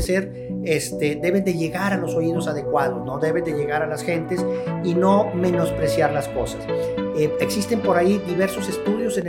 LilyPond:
<<
  \new Staff \with { instrumentName = "Marimba" } { \time 4/4 \key b \minor \tempo 4 = 104 r8 b'16 r8. d''16 r16 d''8. r8. b'16 r16 | r8 b'16 r8. b'16 r16 a'8. r8. b'16 r16 | r8 b'16 r8. cis''16 r16 cis''8. r8. b'16 r16 | r8 b'16 r8. b'16 r4. r16 b'16 r16 | }
  \new Staff \with { instrumentName = "Nylon-string guitar" } { \time 4/4 \key b \minor r1 | r1 | r1 | r2 r16 <g' e''>16 <fis' d''>16 <d' b'>16 <cis' a'>16 <b g'>8. | }
  \new Staff \with { instrumentName = "Synth stab" } { \time 4/4 \key b \minor <fis d' b'>16 r8 <fis d' b'>16 r8 <fis d' b'>16 r4. <fis d' b'>16 r8 | <fis d' b'>16 r8 <fis d' b'>16 r8 <fis d' b'>16 r4. r16 <fis d' b'>16 r16 | <e cis' a'>16 r8 <e cis' a'>16 r8 <e cis' a'>16 r4. r16 <e cis' a'>16 r16 | <g d' b'>16 r8 <g d' b'>16 r8 <g d' b'>16 r4. <g d' b'>16 r8 | }
  \new Staff \with { instrumentName = "String section" } { \time 4/4 \key b \minor <b, b d' fis' fis''>1~ | <b, b d' fis' fis''>1 | <a, a cis' e' e''>1 | <g, g b d' d''>1 | }
>>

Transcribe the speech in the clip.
ser, este, deben de llegar a los oídos adecuados, no deben de llegar a las gentes y no menospreciar las cosas. Eh, existen por ahí diversos estudios en